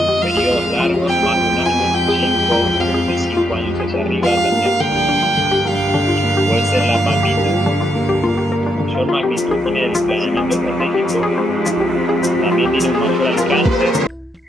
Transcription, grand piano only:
0.22 0.39 F3 medium
0.50 0.78 G#3 medium
0.79 1.07 F3 medium
1.08 1.36 C4 medium
1.37 1.54 F3 medium
1.94 2.11 F3 medium
2.23 2.50 G#3 medium
2.51 2.79 F3 medium
2.80 3.07 C4 medium
3.08 3.25 F3 medium
3.66 3.82 F3 medium
3.94 4.21 G#3 medium
4.23 4.50 F3 medium
4.52 4.79 A#3 medium
4.80 4.97 D3 medium
5.37 5.54 D3 medium
5.66 5.93 G3 medium
5.94 6.22 D3 medium
6.23 6.50 A#3 medium
6.52 6.68 D3 medium
7.09 7.25 D3 medium
7.38 7.65 G3 medium
7.66 7.93 D3 medium
7.95 8.22 A#3 medium
8.24 8.51 A#3 medium
8.80 9.07 D3 medium
9.37 9.53 F3 medium
9.66 9.93 G#3 medium
9.95 10.22 F3 medium
10.23 10.50 C4 medium
10.52 10.68 F3 medium
11.09 11.25 F3 medium
11.37 11.64 G#3 medium
11.66 11.93 F3 medium
11.94 12.22 C4 medium
12.23 12.40 F3 medium
12.80 12.96 F3 medium
13.08 13.36 G#3 medium
13.37 13.65 F3 medium
13.66 13.93 A#3 medium
13.95 14.07 D3 medium

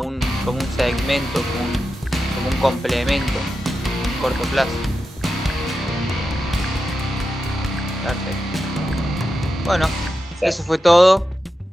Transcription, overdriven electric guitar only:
0.21 0.39 C2 loud
0.21 0.40 G2 loud
0.21 0.40 C3 loud
0.40 0.56 C2 medium
0.40 0.56 G2 medium
0.59 0.75 C2 medium
0.59 0.75 G2 medium
0.80 0.97 A#2 medium
0.80 0.98 F3 medium
0.80 0.98 A#3 loud
0.98 1.35 C2 medium
0.98 1.36 G2 loud
0.98 1.36 C3 loud
1.35 1.73 D#2 medium
1.35 1.74 A#2 medium
1.35 1.74 D#3 loud
1.74 1.89 C2 medium
1.74 1.89 G2 medium
2.11 2.50 C2 medium
2.11 2.50 G2 loud
2.11 2.49 C3 loud
2.50 2.69 F2 medium
2.50 2.69 C3 loud
2.50 2.70 F3 loud
3.08 3.26 C2 medium
3.08 3.27 G2 medium
3.08 3.27 C3 medium
3.27 3.45 C2 loud
3.27 3.46 G2 loud
3.27 3.46 C3 medium
3.46 3.62 C2 medium
3.46 3.62 G2 medium
3.67 3.82 C2 medium
3.67 3.82 G2 medium
3.84 4.03 A#2 medium
3.84 4.03 F3 medium
3.84 4.04 A#3 loud
4.03 4.42 C2 medium
4.03 4.42 G2 medium
4.03 4.43 C3 loud
4.43 4.82 D#2 medium
4.43 4.82 A#2 medium
4.43 4.83 D#3 medium
4.83 4.99 C2 medium
4.83 4.99 G2 medium
5.25 5.44 C2 medium
5.25 5.44 G2 loud
5.25 5.44 C3 loud
5.46 5.65 D#2 medium
5.46 5.65 A#2 medium
5.46 5.66 D#3 loud
5.66 5.86 C2 medium
5.66 5.86 G2 medium
5.66 5.87 C3 medium
5.88 6.08 A#2 medium
5.88 6.08 F3 medium
5.88 6.08 A#3 loud
6.09 6.52 C2 medium
6.09 6.52 G2 medium
6.09 6.53 C3 medium
6.53 9.81 C2 medium
6.53 9.83 G2 loud
6.53 9.86 C3 loud
9.81 10.03 C2 medium
9.81 10.04 G2 medium
9.86 10.05 C3 medium

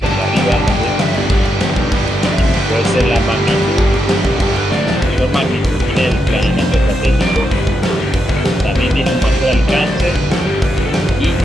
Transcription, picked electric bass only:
0.05 0.19 G1 medium
0.20 0.35 G1 medium
0.36 0.51 G1 medium
0.51 0.66 B1 medium
0.67 0.81 G1 medium
0.82 0.97 G1 medium
0.98 1.13 G1 medium
1.14 1.29 G1 medium
1.30 1.44 G1 loud
1.45 1.60 G1 medium
1.60 1.75 G1 medium
1.76 1.91 B1 medium
1.92 2.06 G1 medium
2.08 2.22 G1 medium
2.23 2.38 G1 medium
2.38 2.54 F1 medium
2.54 2.69 G1 loud
2.69 2.84 G1 medium
2.85 3.00 G1 medium
3.00 3.15 B1 medium
3.16 3.31 G1 medium
3.32 3.47 G1 medium
3.48 3.62 G1 loud
3.63 3.78 G1 medium
3.78 3.93 G1 medium
3.94 4.09 G1 medium
4.09 4.24 G1 medium
4.24 4.39 B1 medium
4.40 4.55 G1 medium
4.56 4.70 G1 medium
4.71 4.85 D2 medium
4.86 5.01 E1 medium
5.02 5.16 G1 medium
5.18 5.31 G1 medium
5.32 5.47 E2 medium
5.48 5.63 G1 medium
5.64 5.79 G2 medium
5.80 5.94 G1 medium
5.95 6.24 F#1 loud
6.27 6.41 F1 medium
6.43 6.57 F1 medium
6.57 6.72 F1 medium
6.74 6.88 C2 medium
6.89 7.03 C2 medium
7.05 7.19 C2 medium
7.20 7.34 C2 medium
7.36 7.50 C2 medium
7.51 7.65 G1 medium
7.67 7.81 G1 medium
7.82 7.96 E2 medium
7.98 8.12 G1 medium
8.14 8.28 G2 medium
8.29 8.43 G1 medium
8.44 8.72 E1 medium
8.75 8.89 F1 medium
8.91 9.05 F1 medium
9.06 9.20 B1 medium
9.22 9.35 C2 medium
9.36 9.51 C2 medium
9.53 9.67 C2 medium
9.69 9.83 C2 medium
9.83 9.98 A1 medium
10.00 10.14 G1 medium
10.15 10.29 G1 medium
10.30 10.44 E2 medium
10.46 10.60 G1 medium
10.62 10.76 G2 medium
10.78 10.91 G1 medium
10.91 11.21 G1 medium
11.24 11.38 F1 loud
11.40 11.44 F1 medium

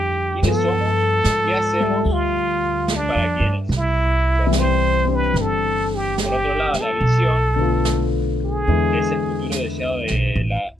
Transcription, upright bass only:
0.00 0.38 F2 medium
0.42 1.21 G2 medium
1.25 2.03 G#2 medium
2.05 3.11 D2 medium
3.15 3.40 F2 soft
3.40 3.67 G2 medium
3.69 5.30 C2 medium
5.34 6.70 G1 medium
6.74 muted upright bass stroke soft
7.01 8.63 B1 medium
8.68 10.04 E2 medium
10.10 10.34 B1 medium
10.35 10.62 A1 medium

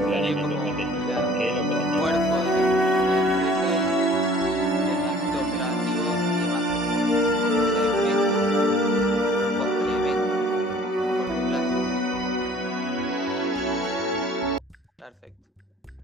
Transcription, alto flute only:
0.00 1.17 D4 medium
1.60 2.03 D4 medium
2.01 2.43 E4 loud
2.45 3.71 F#4 loud
3.70 4.55 E4 medium
4.54 5.38 D4 medium
7.07 7.51 A#4 loud
7.50 7.95 A4 loud
7.93 8.37 G4 loud
8.36 8.78 A4 loud
8.77 9.61 A#4 medium
9.62 10.84 F#4 loud
10.91 11.31 F#4 medium
11.29 11.93 E4 medium

